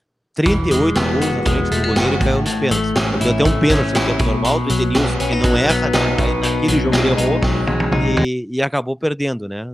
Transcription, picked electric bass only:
0.46 0.66 E1 medium
0.71 0.91 E1 medium
0.96 1.21 E1 medium
1.21 1.42 F#1 medium
1.46 1.66 E1 medium
1.71 1.91 E1 medium
1.96 2.21 F#1 medium
2.21 2.62 A1 medium
2.71 2.91 A1 medium
2.96 3.16 A1 medium
3.21 3.41 A1 medium
3.45 3.66 A1 medium
3.70 3.90 A1 medium
3.95 4.16 A1 medium
4.20 4.61 B1 medium
4.70 4.90 B1 medium
4.95 5.15 B1 medium
5.20 5.40 B1 medium
5.44 5.65 B1 medium
5.69 5.89 B1 medium
5.94 6.14 B1 medium
6.19 6.59 B1 medium
6.69 6.89 B1 medium
6.93 7.13 B1 medium
7.18 7.38 B1 medium
7.43 7.63 B1 medium
7.68 7.88 B1 medium
7.92 8.12 B1 medium
8.16 8.25 D#2 medium

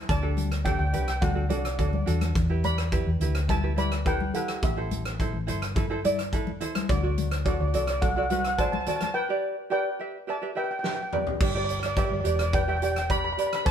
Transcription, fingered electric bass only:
0.09 0.76 D2 loud
0.79 0.93 D2 medium
0.93 1.20 C2 medium
1.22 1.49 D2 loud
1.50 1.76 C2 medium
1.79 2.04 D2 medium
2.07 2.33 E2 medium
2.36 3.03 E2 loud
3.06 3.19 E2 medium
3.20 4.30 D2 medium
4.62 5.29 A1 loud
5.33 5.46 A1 medium
5.48 6.57 G1 medium
6.89 7.56 D2 loud
7.60 7.73 D2 loud
7.74 8.83 C2 medium
11.40 12.07 G1 loud
12.10 12.24 G1 loud
12.25 13.34 E1 loud
13.66 13.70 C2 loud

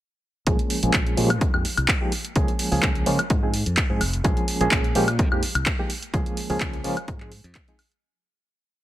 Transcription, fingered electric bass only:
0.47 0.57 A#1 medium
0.83 0.92 A#1 medium
1.18 1.41 A#2 medium
1.41 1.51 F2 medium
1.54 1.63 F2 medium
1.78 1.86 C2 medium
2.36 2.46 C#2 medium
2.72 2.81 C#2 medium
2.83 3.02 C#2 medium
3.06 3.17 C#3 medium
3.30 3.62 G#2 medium
3.66 3.75 F2 medium
3.90 3.99 G#2 loud
4.01 4.20 F1 loud
4.25 4.35 A#1 medium
4.61 4.70 A#1 loud
4.96 5.21 A#2 medium
5.19 5.29 F2 medium
5.32 5.41 F2 medium
5.55 5.64 C2 medium
6.14 6.24 C#2 loud
6.50 6.59 C#2 medium
6.61 6.80 C#2 medium
6.84 6.94 C#3 medium
7.08 7.40 G#2 medium
7.44 7.53 F2 loud

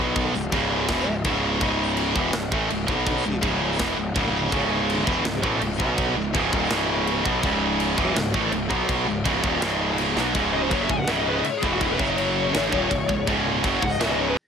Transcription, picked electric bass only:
0.00 0.31 B1 loud
0.34 0.51 C#1 medium
0.52 0.86 C#1 loud
0.89 1.05 E1 loud
1.06 1.23 C#1 medium
1.25 1.59 C#1 medium
1.61 2.12 C#1 medium
2.16 2.32 E1 medium
2.33 2.50 C#1 medium
2.52 2.69 A1 medium
2.71 2.88 C#1 medium
2.89 3.22 B1 medium
3.26 3.42 C#1 medium
3.43 3.77 C#1 medium
3.79 3.96 E1 medium
3.97 4.14 C#1 medium
4.16 4.50 C#1 medium
4.52 5.02 C#1 loud
5.07 5.23 E1 medium
5.25 5.41 C#1 medium
5.43 5.60 A1 medium
5.60 5.77 C#1 medium
5.80 6.13 B1 medium
6.15 6.32 C#1 medium
6.35 6.51 C#1 medium
6.53 6.69 D#1 loud
6.71 7.21 C#1 loud
7.25 7.42 B1 loud
7.43 7.94 C#1 loud
7.98 8.15 E1 loud
8.16 8.33 C#1 medium
8.34 8.51 A1 medium
8.52 8.69 C#1 medium
8.71 9.04 B1 loud
9.07 9.24 C#1 medium
9.26 9.42 C#1 medium
9.44 9.60 D#1 loud
9.62 10.13 C#1 medium
10.16 10.33 B1 medium
10.35 10.69 C#1 loud
10.71 10.88 F#1 medium
10.89 11.06 C#1 medium
11.07 11.41 C#1 medium
11.43 muted picked electric bass stroke soft
11.63 11.97 E1 loud
11.99 12.50 F#1 medium
12.54 12.71 A1 loud
12.73 12.89 D#1 medium
12.91 13.08 C#1 medium
13.09 13.26 C#1 medium
13.27 13.61 C#1 loud
13.64 13.81 F#1 medium
13.82 13.99 C#1 medium
14.01 14.35 C#1 loud

